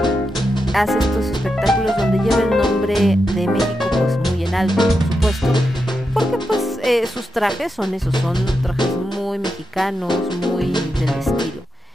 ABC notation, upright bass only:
X:1
M:4/4
L:1/8
Q:"Swing" 1/4=185
K:Cphr
V:1 name="Upright bass" clef=bass
D,,2 C,,2 E,, z D,,2 | C,,2 B,,, z C,,2 D,,2 | F,,2 G,,2 A,,2 B,,2 | C,2 F,,2 G,,2 =E,,2 |
z C,2 =B,, C, C, z2 | z8 | z C,2 =B,, C, C, z2 | z8 |
z D,2 C, D, D, z2 |]